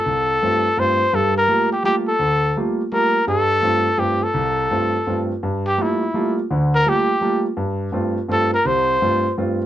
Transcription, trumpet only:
X:1
M:3/4
L:1/16
Q:"Swing" 1/4=168
K:Gdor
V:1 name="Trumpet"
A8 c4 | A2 B4 G2 G2 A2- | A4- A z3 B4 | A8 G2 A2- |
A8- A2 z2 | z2 G2 E6 z2 | z2 B2 G6 z2 | z8 A2 B2 |
c8 z4 |]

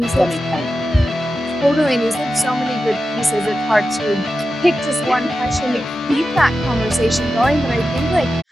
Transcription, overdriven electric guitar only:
X:1
M:4/4
L:1/8
Q:1/4=114
K:Dmix
V:1 name="Overdriven electric guitar" clef=bass
[E,,B,,E,] [E,,B,,E,] [E,,B,,E,] [E,,B,,E,] [E,,B,,E,] [E,,B,,E,] [E,,B,,E,] [D,A,D] | [D,A,D] [D,A,D] [D,A,D] [D,A,D] [D,A,D] [D,A,D] [D,A,D] [D,A,D] | [D,A,D] [D,A,D] [D,A,D] [D,A,D] [D,A,D] [D,A,D] [D,A,D] [D,A,D] | [E,,B,,E,] [E,,B,,E,] [E,,B,,E,] [E,,B,,E,] [E,,B,,E,] [E,,B,,E,] [E,,B,,E,] [E,,B,,E,] |]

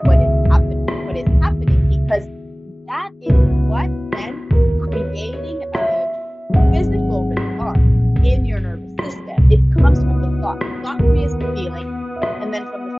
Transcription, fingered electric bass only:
X:1
M:4/4
L:1/16
Q:"Swing 16ths" 1/4=74
K:C#m
V:1 name="Fingered electric bass" clef=bass
C,,4 z2 D,,2 C,,2 z6 | C,,3 z3 D,,4- D,, z4 z | G,,,4 z2 ^A,,,2 G,,,2 z4 ^B,,,2 | C,,3 z3 D,,4- D,, z4 z |]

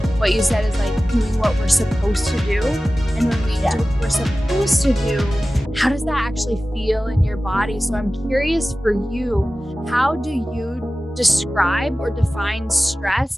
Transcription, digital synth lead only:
X:1
M:4/4
L:1/16
Q:1/4=128
K:G#m
V:1 name="Digital synth lead"
A3 c3 A3 A z2 c4 | A3 c3 A3 A z2 c4 | c3 d3 c3 c B3 d z2 | z16 |
z16 | z16 | z16 |]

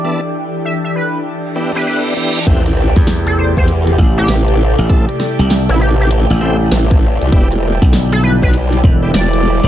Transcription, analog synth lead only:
X:1
M:4/4
L:1/16
Q:"Swing 16ths" 1/4=99
K:Am
V:1 name="Analog synth lead"
d2 z2 e e B z4 B B z3 | z4 z A c c z3 G z4 | z4 z E G G z8 | z4 z A B B z4 d4 |]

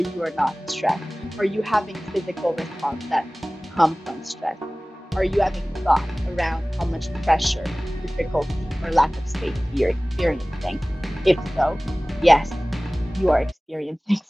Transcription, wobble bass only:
X:1
M:4/4
L:1/8
Q:"Swing 16ths" 1/4=142
K:Ebm
V:1 name="Wobble bass" clef=bass
z8 | z8 | z8 | E,,,3 B,,,4- B,,,- |
B,,, B,,,4 E,,,2 F,,, | E,,,3 B,,,4- B,,,- | B,,, G,,,4 G,,,3 | E,,,3 B,,,4- B,,, |]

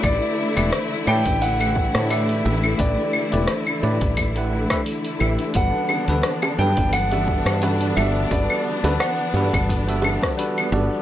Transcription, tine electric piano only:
X:1
M:4/4
L:1/16
Q:"Swing 16ths" 1/4=87
K:Amix
V:1 name="Tine electric piano"
[A,EGBd]3 [A,EGBd] z2 [A,EGBd]3 [A,EGBf]3 [A,EGBd]2 [A,EGBe]2 | [A,EGBd]3 [A,EGBd] z2 [A,EGBd]3 [A,EGBf]2 [A,EGBe] z2 [A,EGBe]2 | [G,DFAB]3 [G,DFAB] z2 [F,G,DAB]3 [G,DFAe]3 [G,DFAB]2 [G,DFAd]2 | [G,DFAB]3 [G,DFAB] z2 [G,DFAB]3 [G,DFAe]3 [G,DFAB]2 [G,DFAd]2 |]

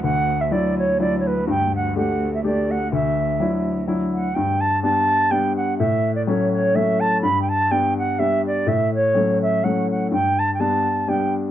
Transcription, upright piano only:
X:1
M:3/4
L:1/8
Q:"Swing" 1/4=125
K:Glyd
V:1 name="Upright piano"
D,,2 [F,DE]2 [F,DE]2 | G,,2 [A,DG]2 [A,DG]2 | D,,2 [F,DE]2 [F,DE]2 | G,,2 [G,B,D]2 [G,B,D]2 |
A,,2 [F,A,C]2 [F,A,C]2 | G,,2 [G,B,D]2 [G,B,D]2 | A,,2 [F,A,C]2 [F,A,C]2 | G,,2 [G,B,D]2 [G,B,D]2 |]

